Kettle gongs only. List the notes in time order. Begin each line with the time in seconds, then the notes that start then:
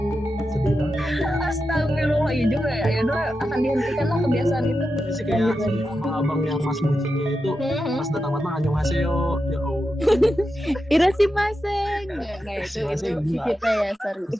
Already playing: C#2
0.12 D4
0.67 D4
1.21 D4
1.76 A2
2.31 D4
2.85 A4
3.42 D4
4.01 A2
4.65 D4
5.32 A4
6.05 D4
6.83 C#3
7.69 D4
8.76 C#2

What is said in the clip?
Sedih banget ya Astagfirullah iya juga ya. Ya udah akan dihentikan lah kebiasaan itu. Terus sih kayak si abang-abang yang mas mujinya itu Hmm. pas datang-datang anjong haseo ya Allah Irashi maseng. Nggak, nggak itu, itu gila. kita ya, sorry.